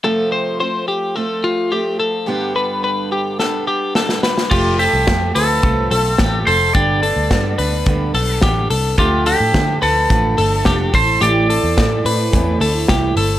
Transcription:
<<
  \new Staff \with { instrumentName = "Clean electric guitar" } { \time 4/4 \key f \lydian \tempo 4 = 107 a'8 c''8 c''8 g'8 a'8 f'8 g'8 a'8 | g'8 b'8 b'8 g'8 a'8 g'8 a'8 b'8 | g'8 a'4 b'4 a'8 g'8 a'8 | g'8 a'4 b'4 a'8 g'8 a'8 |
g'8 a'4 b'4 a'8 g'8 a'8 | g'8 a'4 b'4 a'8 g'8 a'8 | }
  \new Staff \with { instrumentName = "Lead electric guitar" } { \time 4/4 \key f \lydian r1 | r1 | f'8 g'4 a'2 c''8 | d''2. r4 |
f'8 g'4 a'2 c''8 | d''2. r4 | }
  \new Staff \with { instrumentName = "Steel-string acoustic guitar" } { \time 4/4 \key f \lydian <f, c f a c' f'>4 <f a c' f'>4 <f a c' f'>4 <f a c' f'>4 | <g, d g b d' g'>2 <g b d' g'>4 <g b d' g'>4 | <f, c f a c' f'>8 <f a c' f'>8 <f a c' f'>8 <f a c' f'>8 <f, c f a c' f'>8 <f a c' f'>8 <f a c' f'>8 <f a c' f'>8 | <g, d g b d'>8 <g b d'>8 <d g b d'>8 <g b d'>8 <g, d g b d'>8 <g b d'>8 <d g b d'>8 <g b d'>8 |
<d f a d'>8 <f a d'>8 <d f a d'>8 <f a d'>8 <d f a d'>8 <f a d'>8 <d f a d'>8 <a c' e'>8 | <a, e a c' e'>8 <a c' e'>8 <e a c' e'>8 <a c' e'>8 <a, e a c' e'>8 <a c' e'>8 <e a c' e'>8 <a c' e'>8 | }
  \new Staff \with { instrumentName = "Picked electric bass" } { \clef bass \time 4/4 \key f \lydian r1 | r1 | f,,8. c,16 f,8 d,8 c,8 b,,8 a,,8 f,,8 | g,,8. d,16 g,8 d,8 d,8 b,,8 a,,8 c,8 |
d,8. a,16 d8 d,8 a,,8 g,,8 f,,8 a,,8 | a,,8. e,16 a,8 a,8 e,8 d,8 c,8 g,,8 | }
  \new DrumStaff \with { instrumentName = "Drums" } \drummode { \time 4/4 r4 r4 r4 r4 | r4 r4 sn4 sn16 sn16 sn16 sn16 | <cymc bd>8 hho8 <hh bd sn>8 hho8 <hh bd>8 hho8 <hh bd sn>8 hho8 | <hh bd>8 hho8 <hh bd sn>8 hho8 <hh bd>8 hho8 <hh bd sn>8 hho8 |
<hh bd>8 hho8 <hh bd sn>8 hho8 <hh bd>8 hho8 <hh bd sn>8 <hho bd>8 | hh8 hho8 <hh bd sn>8 hho8 <hh bd>8 hho8 <hh bd sn>8 hho8 | }
>>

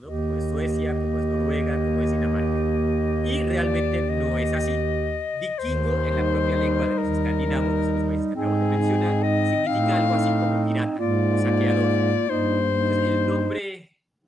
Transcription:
<<
  \new Staff \with { instrumentName = "Soprano saxophone" } { \time 6/8 \key ees \major \tempo 4. = 45 ees''2.~ | ees''4 d''8 ees''4. | c''4. bes'4. | aes'4 ees''8 f''4 r8 |
d''4. c''4. | }
  \new Staff \with { instrumentName = "Alto saxophone" } { \time 6/8 \key ees \major g'2.~ | g'2~ g'8 r8 | r8 ees'4. ees'4 | ees'8 ees'4 ees'8 ees'4 |
f'8 f'4 ees'8 ees'4 | }
  \new Staff \with { instrumentName = "Clarinet" } { \time 6/8 \key ees \major bes2.~ | bes2~ bes8 r8 | r8 g4. g4 | c'8 c'4 c'8 c'4 |
bes8 bes4 bes8 bes4 | }
  \new Staff \with { instrumentName = "Baritone saxophone" } { \clef bass \time 6/8 \key ees \major ees,2.~ | ees,2~ ees,8 r8 | ees,4. ees,4. | aes,4. a,4. |
aes,4. g,4. | }
>>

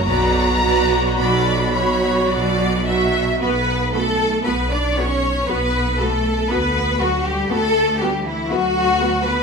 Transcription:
<<
  \new Staff \with { instrumentName = "Violin section" } { \time 3/4 \key b \minor \tempo 4 = 58 ais''4 b''4. r8 | b''8 b''8 b''8 b''8 b''8 b''8 | b''8 b''8 b''8 b''8 b''8 b''8 | }
  \new Staff \with { instrumentName = "Violin section" } { \time 3/4 \key b \minor <b' d''>8 <b' d''>8 d''8 cis''8 d''8 e''8 | b'8 a'8 b'16 d''16 cis''8 b'8 a'8 | b'8 fis'16 g'16 a'8 g'16 e'16 fis'8. b'16 | }
  \new Staff \with { instrumentName = "Viola section" } { \time 3/4 \key b \minor <fis fis'>8 <fis fis'>4 <fis fis'>4 <fis fis'>8 | <b fis'>8 <b fis'>8 <b fis'>8 <b fis'>8 <b fis'>8 <b fis'>8 | <b fis'>8 <b fis'>8 <b fis'>8 <b fis'>8 <b fis'>8 <b fis'>8 | }
  \new Staff \with { instrumentName = "Cello section" } { \time 3/4 \key b \minor b,4 b,4 b,4 | b8 a8 b16 d'16 cis'8 b8 a8 | b8 fis16 g16 a8 g16 e16 fis8. b16 | }
  \new Staff \with { instrumentName = "Double bass section" } { \clef bass \time 3/4 \key b \minor b,,4 b,,4 b,,4 | b,,4 b,,4 b,,4 | d,4 d,4 d,4 | }
>>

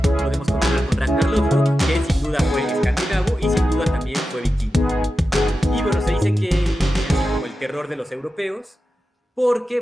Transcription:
<<
  \new Staff \with { instrumentName = "Analog polysynth" } { \time 4/4 \key gis \minor \tempo 4 = 102 <cis' e' gis'>16 r8 <cis' e' gis'>8 r8 <cis' e' gis'>4 r4 r16 | <b dis' gis'>8. r8. <dis' gis'>16 <b dis' gis'>4 r4 r16 | <b dis' gis'>8 r8 <b dis' gis'>16 r16 <b dis' gis'>4 r4. | <bis dis' gis'>8 r2. r8 | }
  \new Staff \with { instrumentName = "Synth pluck" } { \clef bass \time 4/4 \key gis \minor e16 gis16 e16 r16 e16 r8. e16 gis16 r16 cis'16 e16 e'16 e16 e''16 | r1 | r1 | r1 | }
  \new Staff \with { instrumentName = "FM bass" } { \clef bass \time 4/4 \key gis \minor cis,8. cis,16 b,,8 cis,8 r16 cis,16 cis8 cis,8 fis,,8 | gis,,16 r8 b,,16 r16 gis,,16 r16 gis,,16 b,,8 gis,,8 r8 fis,,8 | gis,,8. gis,,16 fis,,8 gis,,8 r16 gis,,16 gis,8 gis,,8 fis,,8 | gis,,8 r2. r8 | }
  \new DrumStaff \with { instrumentName = "Drums" } \drummode { \time 4/4 <hh bd>16 hh16 hh16 <hh bd>16 <hc hh sn>16 hh16 <hh bd>16 hh16 <hh bd>16 hh16 hh16 hh16 <hc hh sn>16 hh16 <hho bd>16 hh16 | <cymc hh bd>16 hh16 hh16 <hh bd>16 <hc hh sn>16 hh16 <hh bd>16 hh16 <hh bd>16 hh16 <hh bd>16 hh16 <hc hh sn>16 hh16 hh16 hh16 | <hh bd>16 hh16 hh16 <hh bd>16 <hc hh sn>16 hh16 <hh bd>16 hh16 <hh bd>16 hh16 hh16 hh16 <hh sn>16 <hh sn>16 <hh sn>16 <hh sn>16 | <cymc bd>4 r4 r4 r4 | }
>>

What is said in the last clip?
podemos continuar con Ragnar Lothbrok, que sin duda fue escandinavo y sin duda también fue vikingo. Y bueno, se dice que él era así como el terror de los europeos, porque,